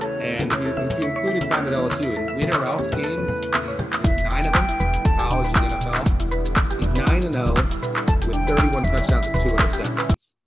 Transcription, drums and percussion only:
0.01 closed hi-hat
0.39 closed hi-hat, high conga, low conga
0.52 clap, closed hi-hat, high conga
0.77 high conga
0.90 closed hi-hat, low conga
1.02 closed hi-hat
1.41 closed hi-hat, high conga
1.52 clap, closed hi-hat
1.91 clap, closed hi-hat, high conga
2.03 closed hi-hat
2.42 closed hi-hat, high conga, low conga
2.53 clap, closed hi-hat, high conga
2.79 high conga
2.92 closed hi-hat, low conga
3.04 closed hi-hat
3.28 low conga
3.43 closed hi-hat
3.54 clap, closed hi-hat
3.79 high conga, low conga
3.93 clap, closed hi-hat
4.04 kick, closed hi-hat, shaker
4.18 closed hi-hat, shaker
4.30 shaker
4.44 shaker
4.55 kick, clap, closed hi-hat, shaker
4.69 shaker
4.80 shaker
4.94 closed hi-hat, shaker
5.05 kick, closed hi-hat, shaker
5.19 shaker
5.30 mid tom, shaker
5.45 shaker
5.56 kick, clap, closed hi-hat, shaker
5.69 closed hi-hat, shaker
5.81 mid tom, shaker
5.95 clap, shaker
6.06 kick, closed hi-hat, shaker
6.20 closed hi-hat, shaker
6.32 shaker
6.45 shaker
6.56 kick, clap, closed hi-hat, shaker
6.71 shaker
6.82 shaker
6.95 closed hi-hat, shaker
7.07 kick, closed hi-hat, shaker
7.21 shaker
7.32 mid tom, shaker
7.47 shaker
7.57 kick, clap, closed hi-hat, shaker
7.71 closed hi-hat, shaker
7.83 mid tom, shaker
7.96 clap, shaker
8.08 kick, closed hi-hat, shaker
8.22 closed hi-hat, shaker
8.34 shaker
8.48 shaker
8.58 kick, clap, closed hi-hat, shaker
8.73 shaker
8.84 shaker
8.97 closed hi-hat, shaker
9.09 kick, closed hi-hat, shaker
9.23 shaker
9.34 mid tom, shaker
9.48 shaker
9.59 kick, clap, closed hi-hat, shaker
9.73 closed hi-hat, shaker
9.85 mid tom, shaker
9.98 clap, shaker
10.10 kick, closed hi-hat, shaker

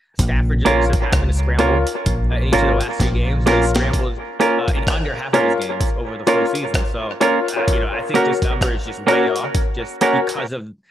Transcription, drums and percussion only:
0.19 kick, closed hi-hat
0.66 closed hi-hat
0.93 kick, closed hi-hat
1.12 kick, cross-stick, closed hi-hat
1.59 closed hi-hat
1.87 closed hi-hat
2.06 kick, closed hi-hat
2.53 closed hi-hat
2.81 closed hi-hat
3.00 kick, snare, closed hi-hat
3.47 snare, closed hi-hat
3.75 snare, closed hi-hat
3.93 kick, closed hi-hat
4.41 closed hi-hat
4.68 kick, closed hi-hat
4.87 kick, cross-stick, closed hi-hat
5.34 closed hi-hat
5.62 closed hi-hat
5.81 kick, closed hi-hat
6.27 closed hi-hat
6.55 closed hi-hat
6.74 kick, cross-stick, closed hi-hat
7.21 closed hi-hat
7.48 closed hi-hat
7.68 kick, closed hi-hat
8.15 closed hi-hat
8.42 kick, closed hi-hat
8.61 kick, cross-stick, closed hi-hat
9.08 closed hi-hat
9.36 closed hi-hat
9.55 kick, closed hi-hat
10.01 closed hi-hat
10.29 closed hi-hat

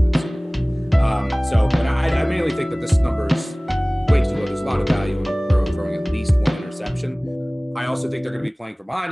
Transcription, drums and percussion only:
0.13 snare, closed hi-hat
0.54 closed hi-hat
0.92 kick, closed hi-hat
1.30 closed hi-hat
1.54 kick
1.71 snare, closed hi-hat
2.08 closed hi-hat
2.50 closed hi-hat
2.90 kick, closed hi-hat
3.30 snare, closed hi-hat
3.71 closed hi-hat
4.08 kick, closed hi-hat
4.35 snare
4.47 closed hi-hat
4.71 closed hi-hat
4.87 snare, closed hi-hat
5.25 closed hi-hat
5.50 kick, closed hi-hat
5.66 closed hi-hat
6.06 closed hi-hat
6.29 kick
6.46 snare, closed hi-hat
6.86 closed hi-hat

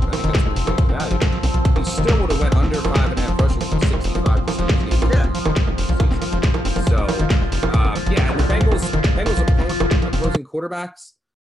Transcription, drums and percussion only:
0.02 closed hi-hat
0.13 open hi-hat, high bongo
0.24 closed hi-hat
0.35 kick, snare, closed hi-hat, high bongo
0.56 open hi-hat
0.67 closed hi-hat, high bongo
0.78 kick, closed hi-hat
0.89 high bongo
1.00 open hi-hat
1.11 closed hi-hat
1.22 kick, snare, closed hi-hat, high bongo
1.32 snare, closed hi-hat
1.43 open hi-hat, high bongo
1.54 closed hi-hat
1.65 kick, closed hi-hat
1.76 closed hi-hat, high bongo
1.87 open hi-hat
1.98 closed hi-hat, high bongo
2.09 kick, snare, closed hi-hat
2.30 open hi-hat, high bongo
2.41 closed hi-hat
2.52 kick, closed hi-hat, high bongo
2.63 snare
2.74 open hi-hat
2.85 closed hi-hat, high bongo
2.95 kick, snare, closed hi-hat
3.06 closed hi-hat, high bongo
3.17 open hi-hat
3.28 closed hi-hat
3.39 kick, closed hi-hat, high bongo
3.50 closed hi-hat
3.61 open hi-hat, high bongo
3.72 closed hi-hat
3.82 kick, snare, closed hi-hat
3.93 high bongo
4.04 open hi-hat
4.15 closed hi-hat, high bongo
4.26 kick, closed hi-hat
4.37 closed hi-hat
4.48 open hi-hat, high bongo
4.59 closed hi-hat
4.69 kick, snare, closed hi-hat, high bongo
4.80 snare, closed hi-hat
4.91 open hi-hat
5.02 closed hi-hat, high bongo
5.13 kick, closed hi-hat, high bongo
5.24 closed hi-hat
5.35 open hi-hat
5.46 closed hi-hat, high bongo
5.56 kick, snare, closed hi-hat
5.67 high bongo
5.78 open hi-hat
5.89 closed hi-hat
6.00 kick, closed hi-hat, high bongo
6.11 snare
6.22 open hi-hat, high bongo
6.32 closed hi-hat
6.43 kick, snare, closed hi-hat
6.54 closed hi-hat, high bongo
6.65 open hi-hat
6.76 closed hi-hat, high bongo
6.87 kick, closed hi-hat
6.98 closed hi-hat
7.09 open hi-hat, high bongo
7.19 closed hi-hat
7.30 kick, snare, closed hi-hat, high bongo
7.52 open hi-hat
7.63 closed hi-hat, high bongo
7.74 kick, closed hi-hat
7.85 high bongo
7.96 open hi-hat
8.06 closed hi-hat
8.17 kick, snare, closed hi-hat, high bongo
8.28 snare, closed hi-hat
8.39 open hi-hat, high bongo
8.50 closed hi-hat
8.61 kick, closed hi-hat
8.72 closed hi-hat, high bongo
8.82 open hi-hat
8.93 closed hi-hat, high bongo
9.04 kick, snare, closed hi-hat
9.26 open hi-hat, high bongo
9.37 closed hi-hat
9.48 kick, closed hi-hat, high bongo
9.59 snare
9.69 open hi-hat
9.80 closed hi-hat, high bongo
9.91 kick, snare, closed hi-hat
10.02 closed hi-hat, high bongo
10.13 open hi-hat
10.24 closed hi-hat
10.35 kick, closed hi-hat, high bongo

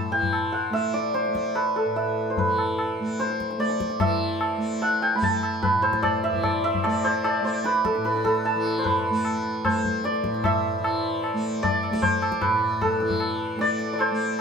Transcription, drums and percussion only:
0.12 tabla te
0.23 tabla ge
0.33 tabla na
0.73 tabla te
0.94 tabla te
1.15 tabla te
1.25 tabla te
1.35 tabla ke
1.46 tabla te
1.55 tabla na
1.97 tabla tin
2.37 tabla tin, tabla ge
2.58 tabla na
2.79 tabla na
3.20 tabla te
3.30 tabla te
3.40 tabla ke
3.51 tabla te
3.60 tabla te
3.70 tabla te
3.80 tabla ke
3.90 tabla te
4.00 tabla na, tabla ge
4.41 tabla na
4.82 tabla na
5.02 tabla na
5.22 tabla tin, tabla ge
5.43 tabla na
5.63 tabla tin, tabla ge
5.83 tabla na
5.93 tabla ke
6.03 tabla na, tabla ge
6.24 tabla te
6.33 tabla ge
6.43 tabla na, tabla ge
6.64 tabla te
6.74 tabla ge
6.84 tabla na
7.04 tabla na
7.24 tabla na
7.64 tabla te
7.74 tabla te
7.85 tabla ke
7.95 tabla te
8.05 tabla te
8.15 tabla te
8.25 tabla ke
8.35 tabla te
8.44 tabla tin
8.65 tabla na
8.85 tabla tin, tabla ge
9.25 tabla na
9.65 tabla na, tabla ge
9.84 tabla ge
10.04 tabla te
10.14 tabla te
10.24 tabla ke
10.34 tabla te
10.44 tabla na, tabla ge
10.84 tabla na
11.24 tabla na
11.64 tabla tin, tabla ge
11.83 tabla na
11.93 tabla ke
12.02 tabla tin, tabla ge
12.22 tabla na
12.32 tabla ke
12.41 tabla na, tabla ge
12.81 tabla na, tabla ge
13.00 tabla te
13.10 tabla ge
13.20 tabla na
13.59 tabla te
13.79 tabla te
13.99 tabla na

